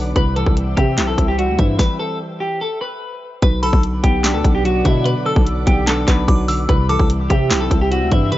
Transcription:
Already playing: B1 B2 D3 F#3 B3 D4 B4 D5 F#5 D6
0.15 C2 C3 B4 C5 E5 G5 E6, kick, closed hi-hat
0.36 E3 A4, closed hi-hat
0.46 C2, kick
0.57 closed hi-hat
0.77 C3 C4 G4, kick, closed hi-hat
0.97 B1 E4, snare, clap, closed hi-hat
1.07 A4
1.18 C2 C4, kick, closed hi-hat
1.28 G4
1.38 G3 F#4, closed hi-hat
1.49 D2
1.58 G2 E3 E4, kick, closed hi-hat
1.79 B4, kick, snare
1.99 A4
2.40 G4
2.61 A4
2.81 B4
3.42 B1 B2 B4 D5 F#5 D6, kick, closed hi-hat
3.63 D3 A4 B5, closed hi-hat
3.73 B1, kick
3.83 closed hi-hat
4.03 B1 B3 G4, kick, closed hi-hat
4.24 D4, snare, clap, closed hi-hat
4.34 D2 A4
4.44 B1 B3, kick, closed hi-hat
4.55 G4
4.65 F#3 F#4, closed hi-hat
4.84 B2 D3 E4, kick, closed hi-hat
5.05 B2 B4, closed hi-hat
5.26 D3 A4 E6
5.36 B1, kick
5.47 closed hi-hat
5.67 B1 B3 G4, kick, closed hi-hat
5.87 D4 A4, snare, clap, closed hi-hat
6.08 B1 B3 B4, kick, snare, clap, closed hi-hat
6.28 B1 F#3 D6, kick, closed hi-hat
6.48 D3 E6, open hi-hat
6.68 C2 C3 C4 B4 E5 G5 E6, kick, closed hi-hat
6.89 E3 A4 D6, closed hi-hat
6.99 C2, kick
7.10 closed hi-hat
7.30 C3 C4 G4, kick, closed hi-hat
7.50 B1 E4, snare, clap, closed hi-hat
7.60 A4
7.70 C2 C4, kick, closed hi-hat
7.81 G4
7.91 G3 F#4, closed hi-hat
8.02 D2
8.11 G2 E3 E4, kick, closed hi-hat
8.32 C3 B4, closed hi-hat

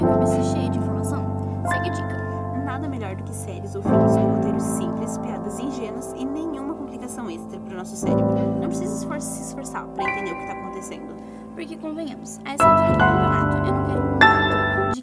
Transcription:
0.00 G1 F3 C4
0.05 A4 E5
1.65 F5 C6
1.71 A6
3.85 A1 G3 C4
3.91 A4 E5
8.02 A1 G3
8.06 C4 B4
8.11 D5
9.99 G5 C6
10.05 B6 D7
12.60 G1 E5 B5 E6
12.89 D2
13.00 F#5 C6 F#6
13.13 G3
13.41 D4
13.67 G4
13.95 B4
14.21 G4 A5 E6 A6
14.50 B4
14.77 G4

